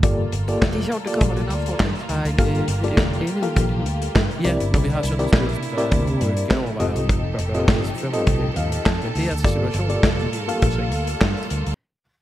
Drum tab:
HH |x-xx--xxxxxx-xxx|xxxx-xxxx-xx-xxx|xxxx-xxxxxxx-xxx|x-xx-xxxx-xx-xox|
CP |----x-------x---|----x-------x---|----x-------x---|----x-------x---|
SD |----o-------o---|----o-------o---|----o-------o---|----o-------o---|
BD |o---o---o---o---|o---o---o---o---|o---o---o---o---|o---o---o---o---|

HH |x-xx-xxxx-xx-xxx|
CP |----x-------x---|
SD |----o-------o---|
BD |o---o---o---o---|